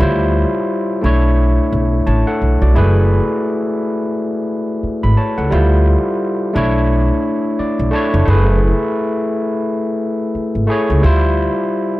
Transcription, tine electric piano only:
Already playing: G3 C#5
0.00 E4 F4 C5
1.01 A3 D4 E4
1.06 C#5
2.07 C#5 A5
2.27 A4 F#5
2.62 F#4 D5
2.74 G#3 E4 G#4
2.78 A3 B4
5.03 B5
5.17 C#5 A5
5.38 A4 F#5
5.50 G3 E4 F4
5.54 C5
6.53 A3 D4 E4
6.58 C#5
7.59 D5
7.91 A3 D4 E4 A5
7.95 C#5
8.26 A3 E4 G#4
8.30 B4
10.67 A3 E4 G#4
10.71 C#5
11.02 G3 E4 F4
11.06 C5

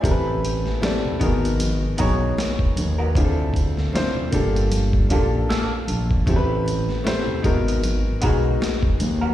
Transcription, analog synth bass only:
0.05 A1
1.22 G#1
2.01 B1
2.78 D#2
3.16 D2
4.33 G1
5.13 A#1
5.90 A#1
6.28 A1
7.45 G#1
8.24 B1
9.02 D#2

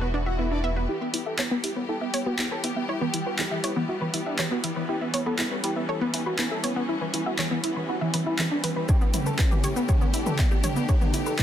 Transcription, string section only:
Already playing: E3 G3 B3 F#4
0.89 E3 G3 B3 G4
4.89 C#4
8.89 A3 G4

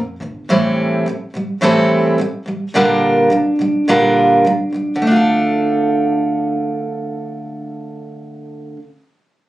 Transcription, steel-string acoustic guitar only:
Already playing: A#2 D3 A#3
0.20 A#2 D3 A#3
0.49 A2 E3 G3 C4 E4 A4
1.06 A2 E3 G3
1.34 A2 E3 G3
1.61 A2 E3 G3 C4 E4 A4
2.18 A2 E3 G3
2.46 A2 E3 G3
2.74 A#2 D3 G3 D4 F4 A#4
3.30 A#2 D3 G3
3.59 A#2 D3 G3
3.88 A#2 D3 G3 D4 F4 A#4
4.45 A#2 D3 G3
4.73 A#2 D3 G3
4.96 D3
5.02 A3
5.07 D4
5.11 F4
5.16 A4

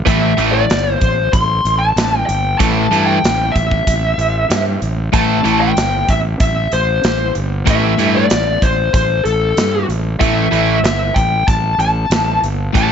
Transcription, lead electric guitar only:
0.06 E5
0.52 D5
1.00 C5
1.33 C6
1.79 A5
2.26 G5
2.58 A5
3.06 G5
3.52 E5
5.13 A5
5.61 G5
6.10 E5
6.41 E5
6.73 C5
7.70 E5
8.16 D5
8.63 C5
8.94 C5
9.25 A4
10.19 E5
10.84 E5
11.14 G5
11.48 A5
11.81 A5
12.77 A5

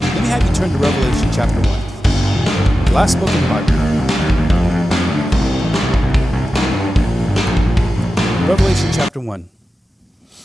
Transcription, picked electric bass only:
0.19 C2
0.40 F1
0.71 F1
1.02 D2
1.23 A1
1.52 F1
2.05 G1
2.14 G1
2.35 E1
2.57 G1
2.75 E1
2.87 F1
3.05 F1
3.25 F1
3.47 D2
3.67 D#2
3.77 D#2
3.99 C2
4.19 D#2
4.38 D#2
4.50 F2
4.70 F2
4.90 F2
5.11 D2
5.33 C2
5.41 C2
5.63 A1
5.83 C2
6.03 C2
6.33 C2
6.53 C2
6.74 G2
6.96 A#1
7.05 A#1
7.27 G1
7.47 A#1
7.66 A#1
7.98 A#1
8.18 A#1
8.38 F2
8.59 G1
8.68 G1
8.87 E1

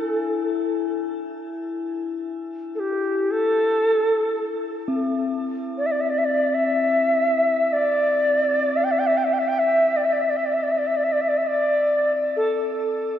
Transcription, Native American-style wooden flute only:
Already playing: A4
2.75 A4
2.80 G4
3.31 A4
5.78 D5
5.86 E5
5.91 D5
6.01 E5
6.10 D5
6.18 E5
6.25 D5
6.54 E5
7.73 D5
8.76 E5
8.84 G5
8.91 E5
8.99 G5
9.07 E5
9.17 G5
9.24 E5
9.33 G5
9.39 E5
9.48 G5
9.59 E5
9.96 D5
10.04 E5
10.13 D5
10.22 E5
10.30 D5
10.36 E5
10.45 D5
10.53 E5
10.63 D5
10.71 E5
10.78 D5
10.87 E5
10.96 D5
11.04 E5
11.12 D5
11.21 E5
11.28 D5
11.38 E5
11.47 D5
12.36 A4

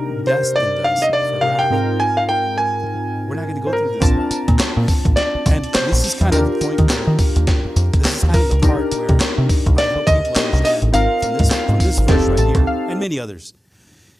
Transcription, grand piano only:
Already playing: A#4
0.27 C5
0.56 D5
0.84 F5
1.02 D#5
1.13 D5
1.41 F5
1.59 G5
2.00 G#5
2.17 F5
2.29 G5
2.58 G#5
3.67 C5
3.73 A#4
5.16 D5
5.74 C5
6.32 A#4
8.34 A#4
9.78 D5
10.07 D#5
10.65 D#5
10.94 F5

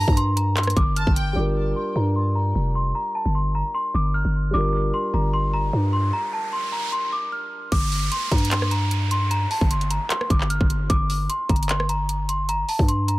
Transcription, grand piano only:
Already playing: G3 D4 F4 A#4
1.33 G3 D4
1.37 F4 A#4
4.51 G3 D4
4.55 F4 A#4

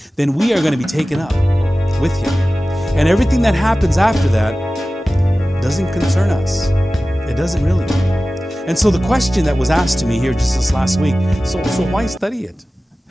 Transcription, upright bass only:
1.30 F#1
2.25 F#1
2.88 F#1
3.19 C#2
3.81 F#1
4.12 F#1
5.07 F#1
6.01 F#1
6.63 F#1
6.94 C#2
7.57 F#1
7.87 F#1
8.82 B1
9.76 B1
10.38 B1
10.70 F#2
11.32 B1
11.63 B1

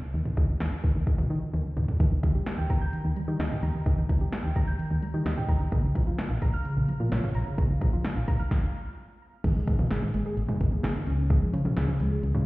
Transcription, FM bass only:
0.14 D#2
0.37 D#2
0.61 D#2
0.84 D#2
0.95 D#2
1.07 D#2
1.30 D#3
1.54 D#2
1.77 D#2
2.00 D#2
2.23 D#2
2.58 D#2
2.70 D#2
3.05 D#2
3.28 D#3
3.40 D#2
3.63 D#2
3.86 D#2
4.09 D#2
4.44 D#2
4.56 D#2
4.91 D#2
5.14 D#3
5.26 D#2
5.49 D#2
5.72 A#1
5.95 A#1
6.30 A#1
6.42 A#1
6.77 A#1
7.00 A#2
7.12 A#1
7.35 A#1
7.58 A#1
7.81 A#1
8.16 A#1
8.28 A#1
9.44 G#1
9.68 G#2
9.91 G#1
10.02 G#2
10.14 G#1
10.37 G#1
10.49 G#2
10.61 G#1
10.84 G#1
11.07 C#2
11.54 C#3
11.77 C#2
11.88 C#3
12.00 C#2
12.23 C#2
12.35 C#3

